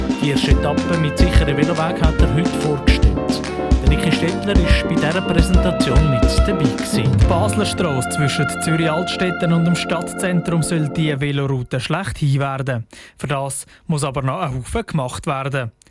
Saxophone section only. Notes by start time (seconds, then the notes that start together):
Already playing: A#4 E5
0.09 A#3 E4 G4
0.51 A4 C5
1.19 E4 G4 C#5
2.03 A#4
2.19 C4 F4 A4
3.46 A3 C4 F#4
3.87 D4 F4 A#4
4.29 F4 A#4 D5
4.64 F4 A#4 D5
5.14 A#4 D5 F5
5.55 G4 A#4 E5
7.22 F5